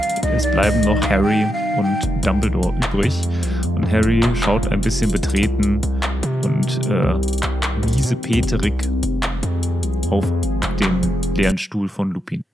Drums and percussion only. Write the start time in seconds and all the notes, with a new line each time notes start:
0.03 closed hi-hat
0.09 closed hi-hat
0.16 closed hi-hat
0.23 closed hi-hat
0.43 closed hi-hat
0.63 open hi-hat
0.83 closed hi-hat
1.03 clap, closed hi-hat
2.03 closed hi-hat
2.23 closed hi-hat
2.43 closed hi-hat
2.63 closed hi-hat
2.83 clap, closed hi-hat
3.03 closed hi-hat
3.23 closed hi-hat
3.43 closed hi-hat
3.63 closed hi-hat
4.03 closed hi-hat
4.23 clap, closed hi-hat
4.43 clap, closed hi-hat
4.63 closed hi-hat
4.83 closed hi-hat
5.03 closed hi-hat, open hi-hat
5.10 closed hi-hat
5.16 closed hi-hat
5.23 closed hi-hat
5.30 closed hi-hat
5.36 closed hi-hat
5.43 closed hi-hat
5.63 closed hi-hat
5.83 closed hi-hat
6.03 clap, closed hi-hat
6.23 closed hi-hat
6.43 closed hi-hat
6.63 closed hi-hat
6.83 closed hi-hat
7.23 closed hi-hat
7.28 closed hi-hat
7.33 closed hi-hat
7.38 closed hi-hat
7.43 clap, closed hi-hat
7.63 clap, closed hi-hat
7.83 closed hi-hat
7.88 closed hi-hat
7.93 closed hi-hat
7.98 closed hi-hat
8.03 closed hi-hat
8.23 closed hi-hat
8.33 closed hi-hat
8.43 closed hi-hat
8.63 closed hi-hat
8.83 closed hi-hat
9.03 closed hi-hat
9.23 clap, closed hi-hat
9.43 closed hi-hat
9.63 closed hi-hat
9.83 closed hi-hat
10.03 closed hi-hat
10.43 closed hi-hat
10.63 clap, closed hi-hat
10.83 clap, closed hi-hat
11.03 closed hi-hat
11.23 closed hi-hat
11.43 closed hi-hat, open hi-hat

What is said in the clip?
es bleiben noch Harry und Dumbledore übrig. Und Harry schaut ein bisschen betreten und äh, miese Peterik auf den leeren Stuhl von Lupin.